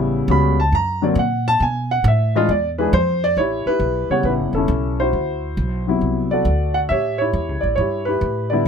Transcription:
Already playing: upright bass A1, grand piano C#3 G3 B3 E4
0.28 upright bass C#2, grand piano C#3 G3 B3 F#4 B5
0.60 grand piano A5
0.72 upright bass F#2, grand piano A#5
1.02 grand piano D3 F#3 A#3 C4 D5
1.15 upright bass A#2, grand piano F#5
1.48 grand piano A5
1.60 upright bass B2, grand piano G#5
1.91 grand piano F#5
2.04 upright bass A2, grand piano E5
2.35 grand piano E3 G#3 D4 F4 D#5
2.49 upright bass E2, grand piano D5
2.78 grand piano E3 G#3 D4 G#4 B4
2.93 upright bass F2, grand piano C5
3.24 grand piano D5
3.37 upright bass A1, grand piano E4 G4 C#5
3.66 grand piano E4 G4 B4, muted upright bass stroke
3.79 upright bass B1
4.10 grand piano C#3 G3 B3 C#5 F#5, muted upright bass stroke
4.23 upright bass A1, grand piano G4 B4
4.27 grand piano E4
4.38 upright bass G1
4.53 upright bass E1, grand piano C#4 E4 A4
4.68 upright bass B1
5.00 grand piano E4 F#4 C5
5.13 upright bass D2
5.57 upright bass B1
5.87 grand piano C3 F#3 B3 E4
6.01 upright bass C2
6.31 grand piano F#4 A4 D5
6.45 upright bass D2
6.74 grand piano F#5
6.89 upright bass A2, grand piano G4 C#5 E5
7.18 grand piano E4 G4 C#5
7.33 upright bass E2
7.48 upright bass C#2
7.61 upright bass A1, grand piano D5
7.76 upright bass G2, grand piano E4 G4 C#5
8.05 grand piano E4 G4 B4
8.21 upright bass A2
8.50 grand piano D3 G3 B3 E4 G4 B4 D5

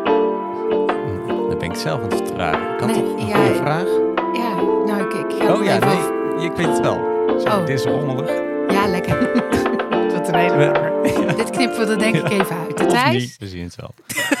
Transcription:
Already playing: steel-string acoustic guitar A3 E4 G4
0.05 808-style bass G1, fm electric piano G3 A#3 D4 F4 A4, steel-string acoustic guitar G3, cajon bass
0.70 808-style bass G1, fm electric piano G3 A#3 D4 F4 A4, cajon bass
0.89 steel-string acoustic guitar F4, cajon slap
1.28 808-style bass G1, fm electric piano G3 A#3 D4 F4 A4, cajon bass
1.39 fm electric piano A#4
1.71 steel-string acoustic guitar A#3, cajon slap
2.11 808-style bass G1, fm electric piano G3 A#3 D4 F4 G4, steel-string acoustic guitar F4, cajon bass
2.53 steel-string acoustic guitar A#3 F4 A4, cajon slap
2.93 fm electric piano G3 A#3 D4 F4 A4
3.34 808-style bass F1, steel-string acoustic guitar F3, fm electric piano G3 C4 E4 F4 A4, cajon bass
4.01 808-style bass C2
4.17 steel-string acoustic guitar E4, cajon slap
4.58 808-style bass F1, fm electric piano G3 C4 E4 F4 G#4, cajon bass
4.68 fm electric piano A4
4.99 steel-string acoustic guitar A3, cajon slap
5.40 808-style bass F1, fm electric piano G3 C4 E4 F4 A4, steel-string acoustic guitar E4, cajon bass
5.82 steel-string acoustic guitar A3 E4 G4, cajon slap
6.63 808-style bass A#1, fm electric piano A#3 C4 D4 F4 A4, steel-string acoustic guitar A#3, cajon bass
7.28 808-style bass A#1, fm electric piano A#3 C4 D4 F4 C5, cajon bass
7.46 steel-string acoustic guitar A4, cajon slap
7.70 808-style bass C2
7.87 808-style bass A#1, fm electric piano A#3 C4 D4 F4 C5, cajon bass
8.28 steel-string acoustic guitar D4, cajon slap
8.69 808-style bass A#1, fm electric piano A#3 C4 D4 F4 G4, steel-string acoustic guitar A4, cajon bass
9.11 steel-string acoustic guitar D4 A4 C5, cajon slap
9.25 cajon slap
9.38 cajon slap
9.50 fm electric piano A#3 C4 D4 F4 G4, cajon slap
9.66 cajon slap
9.79 cajon slap
9.91 808-style bass G1, fm electric piano G3 A#3 D4 F4 A4, steel-string acoustic guitar G3, cajon bass
10.33 steel-string acoustic guitar D4 F4 A#4, synth pluck F5
10.75 cajon slap
11.15 808-style bass G1, fm electric piano G3 A#3 D4 F4 C5, cajon bass
11.40 808-style bass G1, cajon bass
11.57 steel-string acoustic guitar F4
11.97 808-style bass A1, fm electric piano G3 A#3 D4 F4 A4
12.40 cajon slap
12.79 808-style bass F1, steel-string acoustic guitar F3, fm electric piano G3 C4 E4 F4 G4, cajon bass
12.89 fm electric piano A4

